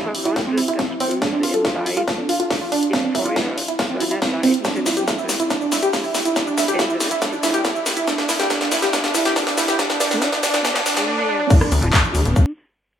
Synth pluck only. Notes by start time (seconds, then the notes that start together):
0.04 E4
0.26 E4
0.36 G4
0.47 C4
0.58 E4
0.68 E4
0.79 C4
0.90 E4
1.00 C4
1.22 D4
1.33 D4
1.43 F4
1.54 A4
1.65 F4
1.75 F4
1.97 F4
2.08 A4
2.18 D4
2.29 F4
2.40 F4
2.50 D4
2.61 F4
2.72 D4
2.93 C4
3.04 C4
3.15 E4
3.25 F4
3.36 E4
3.47 E4
3.68 E4
3.79 F4
3.90 C4
4.00 E4
4.11 E4
4.22 C4
4.33 E4
4.43 C4
4.65 D4
4.76 D4
4.86 E4
4.97 G4
5.08 E4
5.18 E4
5.40 E4
5.50 D4
5.61 D4
5.72 E4
5.83 G4
5.93 E4
6.04 E4
6.25 E4
6.36 D4
6.47 D4
6.58 E4
6.68 G4
6.79 E4
6.90 E4
7.11 E4
7.22 D4
7.32 D4
7.43 E4
7.54 G4
7.65 E4
7.75 E4
7.97 E4
8.08 D4
8.18 D4
8.29 E4
8.40 G4
8.50 D4
8.61 D4
8.72 E4
8.82 G4
8.93 D4
9.04 D4
9.15 E4
9.25 G4
9.36 D4
9.47 D4
9.58 E4
9.68 G4
9.79 D4
9.90 D4
10.00 D4
10.11 D4
10.22 D4
10.33 D4
10.43 D4
10.54 D4
10.65 D4
10.75 D4
10.86 D4
10.97 D4
11.08 D4
11.18 D4
11.29 D4
11.40 D4